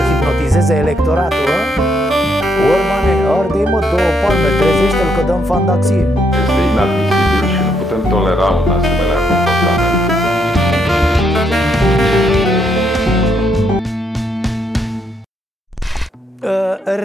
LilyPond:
<<
  \new Staff \with { instrumentName = "Grand piano" } { \time 4/4 \key d \phrygian \tempo 4 = 191 <g g' g''>8 <bes bes' bes''>4 <g g' g''>4 <bes bes' bes''>8 <c' c'' c'''>8 <g' g'' g'''>8~ | <g' g'' g'''>8 <d' d'' d'''>4 <c' c'' c'''>4 <d' d'' d'''>4 <g' g'' g'''>8 | <g g' g''>8 <bes bes' bes''>4 <g g' g''>4 <bes bes' bes''>8 <d' d'' d'''>8 <g' g'' g'''>8 | r8 <d' d''>4 <g g' g''>4 <g g' g''>4 <g g' g''>8 |
<g g' g''>8 <b b' d''>4 <g g' g''>8 <b b' d''>8 <b b' d''>4 <g g' g''>8~ | <g g' g''>8 <c' c'' g''>4 <g g' g''>4 <g g' g''>4 <fis fis' fis''>8 | <fis fis' fis''>8 <a a' d''>4 <fis fis' fis''>8 <a a' d''>8 <a a' d''>4 <f f' f''>8~ | <f f' f''>8 <a a' c''>4 <f f' f''>4 <f f' f''>4 <f f' f''>8 |
<f f' f''>8 <bes bes' d''>4 <f f' f''>8 <bes bes' d''>8 <bes bes' d''>4 <g g' g''>8~ | <g g' g''>8 <bes bes' d''>4 <g g' g''>4 <g g' g''>4 <fis fis' fis''>8 | <fis fis' fis''>8 <a a' c''>4 <fis fis' fis''>8 <a a' c''>8 <a a' c''>4 <g g' g''>8 | }
  \new Staff \with { instrumentName = "Tenor saxophone" } { \time 4/4 \key d \phrygian f'8 c'4 r2 r8 | d'8 c'4 a4 d'4 g8~ | g2. r4 | a8 bes4 c'4 d'4 b8~ |
b8 r2. r8 | c'8 d'4 ees'4 g'4 d'8~ | d'8 r2. r8 | ees'4 f'4 g'4 f'4 |
f'4. d'8 d'8 f'4 r8 | a8 bes4. bes4 d'8 c'8~ | c'2. r4 | }
  \new Staff \with { instrumentName = "Upright bass" } { \clef bass \time 4/4 \key d \phrygian c,4. g,4 ees,8 d,4~ | d,4. d,4. g,,4~ | g,,4. d,4. d,4~ | d,4. a,,4. g,,4~ |
g,,4. g,4. c,4~ | c,4. g,4. d,4~ | d,4. a,,4. f,,4~ | f,,4. f,4. bes,,4~ |
bes,,4. f,4. ees,4~ | ees,4. bes,,4. d,4~ | d,4. a,,4. g,,4 | }
>>